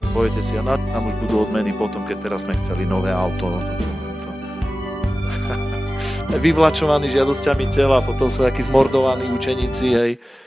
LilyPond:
<<
  \new Staff \with { instrumentName = "Violin section" } { \time 6/8 \key g \major \tempo 4. = 48 b''4 a''4. g''8~ | g''2~ g''8 b''8 | d'''4 c'''8 b''4 c'''8 | d'''4 b''4. a''8 | }
  \new Staff \with { instrumentName = "Tonewheel organ" } { \time 6/8 \key g \major << { r2. | r2. | f''2.~ | f''2. | } \\ { <g d''>2.~ | <g d''>2.~ | <g d''>2.~ | <g d''>2. | } >> }
  \new Staff \with { instrumentName = "Clean electric guitar" } { \time 6/8 \key g \major g16 b16 fis'16 d'16 fis'16 d'16 g16 b16 fis'16 d'8 d'16 | g16 b8 d'8 d'16 g16 b8 d'16 fis'16 d'16 | g,16 b16 g'16 d'16 g'16 d'16 g,16 b16 g'16 d'16 g'16 d'16 | g,16 b16 g'16 d'16 g'16 d'16 g,16 b16 g'16 d'16 g'16 d'16 | }
  \new Staff \with { instrumentName = "Upright bass" } { \clef bass \time 6/8 \key g \major g,,4. d,4. | g,,4. d,4. | g,,4. d,4. | g,,4. r4. | }
  \new DrumStaff \with { instrumentName = "Drums" } \drummode { \time 6/8 <cymc bd>8 hh8 hh8 <hh sn>8 hh8 hh8 | <hh bd>8 hh8 hh8 <hh sn>8 hh8 <hh bd>8 | <hh bd>8 hh8 hh8 <hh sn>8 hh8 hh8 | <hh bd>8 <hh sn>8 hh8 <hh sn>8 hh8 <hh bd>8 | }
>>